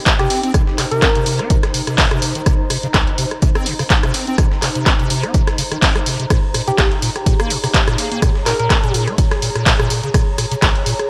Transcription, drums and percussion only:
0.06 kick, snare, clap, closed hi-hat, tambourine
0.19 cross-stick, closed hi-hat
0.30 snare, open hi-hat, tambourine
0.43 closed hi-hat
0.54 kick, cross-stick, closed hi-hat, tambourine
0.67 snare
0.78 cross-stick, clap, open hi-hat, tambourine
0.91 closed hi-hat
1.02 kick, cross-stick, snare, clap, closed hi-hat, tambourine
1.15 closed hi-hat
1.26 open hi-hat, tambourine
1.39 cross-stick, closed hi-hat
1.50 kick, closed hi-hat, tambourine
1.63 cross-stick, snare, closed hi-hat
1.74 open hi-hat, tambourine
1.87 cross-stick, closed hi-hat
1.98 kick, snare, clap, open hi-hat, tambourine
2.11 cross-stick, closed hi-hat
2.22 open hi-hat, tambourine
2.35 closed hi-hat
2.46 kick, cross-stick, closed hi-hat, tambourine
2.70 cross-stick, open hi-hat, tambourine
2.83 closed hi-hat
2.94 kick, cross-stick, snare, clap, closed hi-hat, tambourine
3.07 closed hi-hat
3.18 open hi-hat, tambourine
3.31 cross-stick, closed hi-hat
3.42 kick, closed hi-hat, tambourine
3.55 cross-stick, closed hi-hat
3.66 open hi-hat, tambourine
3.79 cross-stick, open hi-hat
3.90 kick, snare, clap, closed hi-hat, tambourine
4.03 cross-stick, closed hi-hat
4.14 snare, open hi-hat, tambourine
4.27 closed hi-hat
4.38 kick, cross-stick, closed hi-hat, tambourine
4.52 snare
4.62 cross-stick, clap, open hi-hat, tambourine
4.75 closed hi-hat
4.86 kick, cross-stick, snare, clap, closed hi-hat, tambourine
4.99 closed hi-hat
5.10 open hi-hat, tambourine
5.23 cross-stick, closed hi-hat
5.34 kick, closed hi-hat, tambourine
5.47 cross-stick, snare, closed hi-hat
5.58 open hi-hat, tambourine
5.72 cross-stick, closed hi-hat
5.82 kick, snare, clap, open hi-hat, tambourine
5.96 cross-stick, closed hi-hat
6.06 open hi-hat, tambourine
6.20 closed hi-hat
6.30 kick, cross-stick, closed hi-hat, ride, tambourine
6.54 cross-stick, open hi-hat, tambourine
6.68 closed hi-hat
6.78 kick, cross-stick, snare, clap, closed hi-hat, ride, tambourine
6.92 closed hi-hat
7.02 open hi-hat, tambourine
7.16 cross-stick, closed hi-hat
7.26 kick, closed hi-hat, ride, tambourine
7.40 cross-stick, closed hi-hat
7.50 open hi-hat, tambourine
7.64 cross-stick, open hi-hat
7.74 kick, snare, clap, closed hi-hat, ride, tambourine
7.88 cross-stick, closed hi-hat
7.98 snare, open hi-hat, tambourine
8.12 closed hi-hat
8.22 kick, cross-stick, closed hi-hat, ride, tambourine
8.35 snare
8.46 cross-stick, clap, open hi-hat, tambourine
8.60 closed hi-hat
8.70 kick, cross-stick, snare, clap, closed hi-hat, ride, tambourine
8.84 closed hi-hat
8.94 open hi-hat, tambourine
9.08 cross-stick, closed hi-hat
9.18 kick, closed hi-hat, ride, tambourine
9.31 cross-stick, snare, closed hi-hat
9.42 open hi-hat, tambourine
9.55 cross-stick, closed hi-hat
9.66 kick, snare, clap, open hi-hat, ride, tambourine
9.80 cross-stick, closed hi-hat
9.90 open hi-hat, tambourine
10.03 closed hi-hat
10.14 kick, cross-stick, closed hi-hat, ride, tambourine
10.38 cross-stick, open hi-hat, tambourine
10.51 closed hi-hat
10.62 kick, cross-stick, snare, clap, closed hi-hat, ride, tambourine
10.75 closed hi-hat
10.86 open hi-hat, tambourine
10.99 cross-stick, closed hi-hat

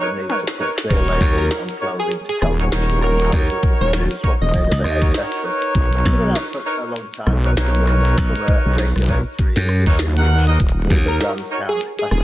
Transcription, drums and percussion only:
0.30 high tom
0.47 snare
0.78 snare
0.90 kick, closed hi-hat, crash
1.08 closed hi-hat
1.21 kick
1.51 snare, closed hi-hat
1.69 closed hi-hat
2.12 closed hi-hat
2.29 closed hi-hat
2.42 cross-stick
2.60 closed hi-hat
2.72 snare, closed hi-hat
2.90 closed hi-hat
3.02 cross-stick
3.20 closed hi-hat
3.32 kick, closed hi-hat
3.50 closed hi-hat
3.63 kick
3.93 snare, closed hi-hat
4.11 closed hi-hat
4.24 kick
4.54 kick, closed hi-hat
4.72 snare, closed hi-hat
4.84 cross-stick
5.02 kick, closed hi-hat
5.14 snare, closed hi-hat
5.32 closed hi-hat
5.62 closed hi-hat
5.75 kick, closed hi-hat
5.93 closed hi-hat
6.05 kick
6.35 snare, closed hi-hat
6.53 closed hi-hat
6.96 closed hi-hat
7.14 closed hi-hat
7.27 cross-stick
7.44 closed hi-hat
7.57 snare, closed hi-hat
7.75 closed hi-hat
7.87 cross-stick
8.05 closed hi-hat
8.18 kick, closed hi-hat
8.36 closed hi-hat
8.48 kick
8.78 snare, closed hi-hat
8.96 cross-stick, closed hi-hat
8.98 closed hi-hat
9.02 closed hi-hat
9.04 closed hi-hat
9.06 kick, closed hi-hat
9.39 kick, closed hi-hat
9.56 snare, closed hi-hat
9.69 cross-stick
9.86 kick, closed hi-hat
9.99 snare, closed hi-hat
10.17 closed hi-hat
10.47 closed hi-hat
10.60 kick, closed hi-hat
10.69 closed hi-hat
10.90 kick
11.21 snare, closed hi-hat
11.38 closed hi-hat
11.81 closed hi-hat
11.99 closed hi-hat
12.11 cross-stick

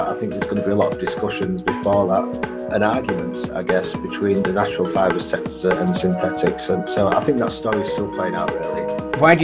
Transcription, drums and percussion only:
0.07 shaker
0.32 shaker
0.42 kick, cross-stick, shaker
0.57 shaker
0.82 shaker
0.92 kick, shaker
1.07 cross-stick, shaker
1.17 kick
1.33 shaker
1.42 kick, shaker
1.58 shaker
1.68 cross-stick
1.83 shaker
1.93 kick, shaker
2.08 shaker
2.34 shaker
2.43 kick, cross-stick, shaker
2.59 shaker
2.84 shaker
2.94 kick, shaker
3.09 cross-stick, shaker
3.19 kick
3.34 shaker
3.44 kick, shaker
3.60 shaker
3.69 cross-stick
3.85 shaker
3.94 kick, shaker
4.10 shaker
4.35 shaker
4.45 kick, cross-stick, shaker
4.60 shaker
4.86 shaker
4.95 kick, shaker
5.10 cross-stick, shaker
5.20 kick
5.36 shaker
5.46 kick, shaker
5.61 shaker
5.71 cross-stick
5.87 shaker
5.96 kick, shaker
6.12 shaker
6.37 shaker
6.47 kick, cross-stick, shaker
6.62 shaker
6.87 shaker
6.97 kick, shaker
7.12 cross-stick, shaker
7.22 kick
7.38 shaker
7.47 kick, shaker
7.63 shaker
7.72 cross-stick
7.88 shaker
7.98 kick, shaker
8.13 shaker
8.38 shaker
8.48 kick, cross-stick, shaker
8.64 shaker
8.89 shaker
8.99 kick, shaker
9.13 cross-stick, shaker
9.24 kick

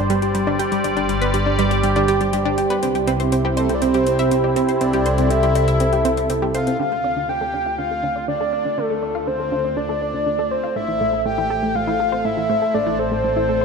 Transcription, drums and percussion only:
0.10 closed hi-hat
0.22 closed hi-hat
0.35 closed hi-hat
0.47 low woodblock
0.59 closed hi-hat
0.72 closed hi-hat
0.84 closed hi-hat
0.97 closed hi-hat
1.09 closed hi-hat
1.22 closed hi-hat
1.34 closed hi-hat
1.59 closed hi-hat, low woodblock
1.71 closed hi-hat
1.83 closed hi-hat
1.96 closed hi-hat
2.08 closed hi-hat
2.21 closed hi-hat
2.33 closed hi-hat
2.58 closed hi-hat
2.70 closed hi-hat
2.83 closed hi-hat
2.95 closed hi-hat
3.07 closed hi-hat
3.20 closed hi-hat
3.32 closed hi-hat
3.57 closed hi-hat, low woodblock
3.69 closed hi-hat
3.82 closed hi-hat
3.94 closed hi-hat
4.07 closed hi-hat
4.19 closed hi-hat
4.31 closed hi-hat
4.44 low woodblock
4.56 closed hi-hat
4.69 closed hi-hat
4.81 closed hi-hat
4.93 closed hi-hat
5.06 closed hi-hat
5.18 closed hi-hat
5.30 closed hi-hat
5.43 closed hi-hat
5.55 closed hi-hat, low woodblock
5.68 closed hi-hat
5.80 closed hi-hat
5.93 closed hi-hat
6.05 closed hi-hat
6.17 closed hi-hat
6.30 closed hi-hat
6.54 closed hi-hat
6.67 closed hi-hat

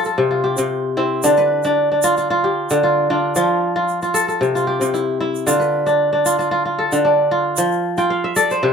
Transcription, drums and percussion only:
0.04 shaker
0.57 shaker
1.23 shaker
1.37 shaker
1.63 shaker
2.02 shaker
2.17 shaker
2.70 shaker
3.35 shaker
3.88 shaker
4.02 shaker
4.15 shaker
4.29 shaker
4.42 shaker
4.56 shaker
4.82 shaker
4.94 shaker
5.35 shaker
5.47 shaker
5.61 shaker
5.87 shaker
6.26 shaker
6.40 shaker
6.92 shaker
7.57 shaker
7.72 shaker
7.97 shaker
8.36 shaker
8.50 shaker

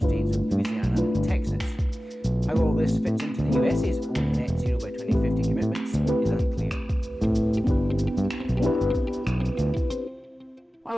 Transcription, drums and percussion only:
0.01 kick, shaker
0.33 shaker
0.51 shaker
0.65 finger snap, shaker
0.83 shaker
0.97 shaker
1.15 shaker
1.29 kick, shaker
1.47 shaker
1.60 finger snap, kick, shaker
1.79 kick, shaker
1.93 shaker
2.11 shaker
2.25 shaker
2.43 shaker
2.56 kick, shaker
2.88 shaker
3.06 shaker
3.20 finger snap, shaker
3.39 shaker
3.52 shaker
3.70 shaker
3.84 kick, shaker
4.02 shaker
4.15 finger snap, shaker
4.34 shaker
4.48 shaker
4.66 kick, shaker
4.80 shaker
4.98 shaker
5.12 kick, shaker
5.44 shaker
5.62 shaker
5.75 finger snap, shaker
5.94 shaker
6.07 shaker
6.26 shaker
6.39 kick, shaker
6.58 shaker
6.71 finger snap, kick, shaker
6.89 kick, shaker
7.03 shaker
7.22 shaker
7.35 shaker
7.54 shaker
7.67 kick, shaker
7.99 shaker
8.17 shaker
8.30 finger snap, shaker
8.49 shaker
8.63 shaker
8.81 shaker
8.95 kick, shaker
9.13 shaker
9.27 finger snap, shaker
9.45 shaker
9.59 shaker
9.77 kick, shaker
9.91 shaker

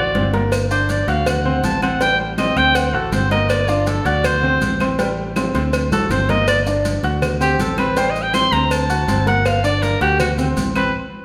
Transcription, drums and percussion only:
0.15 cowbell, high conga
0.34 cowbell, high conga
0.52 cowbell, high conga, claves, maracas
0.71 high conga, maracas
0.89 cowbell, high conga, maracas
1.08 cowbell, high conga, maracas
1.26 cowbell, high conga, low conga, claves, maracas
1.45 high conga, low conga
1.64 cowbell, high conga, maracas
1.82 cowbell, claves, maracas
2.01 cowbell, high conga, maracas
2.20 high conga
2.38 cowbell, high conga, claves, maracas
2.57 cowbell, high conga, maracas
2.75 cowbell, claves, maracas
2.94 high conga
3.12 cowbell, high conga, maracas
3.31 cowbell, high conga, maracas
3.49 cowbell, high conga, claves, maracas
3.68 high conga, maracas
3.87 cowbell, high conga, maracas
4.06 cowbell, high conga, maracas
4.24 cowbell, high conga, low conga, claves, maracas
4.43 high conga, low conga
4.62 cowbell, high conga, maracas
4.80 cowbell, high conga, claves, maracas
4.99 cowbell, high conga, maracas
5.18 high conga
5.36 cowbell, high conga, claves, maracas
5.55 cowbell, high conga, maracas
5.73 cowbell, high conga, claves, maracas
5.92 high conga, maracas
6.11 cowbell, high conga, maracas
6.29 cowbell, low conga, maracas
6.48 cowbell, high conga, claves, maracas
6.66 high conga, maracas
6.85 cowbell, high conga, maracas
7.04 cowbell, high conga, maracas
7.22 cowbell, high conga, low conga, claves, maracas
7.41 high conga, low conga, maracas
7.59 cowbell, high conga, maracas
7.78 cowbell, high conga, claves, maracas
7.97 cowbell, high conga, maracas
8.15 high conga, maracas
8.34 cowbell, high conga, claves, maracas
8.53 cowbell, high conga, maracas
8.71 cowbell, high conga, claves, maracas
8.90 high conga, maracas
9.08 cowbell, high conga, maracas
9.27 cowbell, high conga, maracas
9.45 cowbell, high conga, claves, maracas
9.64 high conga, maracas
9.82 cowbell, high conga, maracas
10.01 cowbell, high conga, maracas
10.20 cowbell, high conga, low conga, claves, maracas
10.38 high conga, low conga, maracas
10.57 cowbell, high conga, maracas
10.75 cowbell, claves, maracas

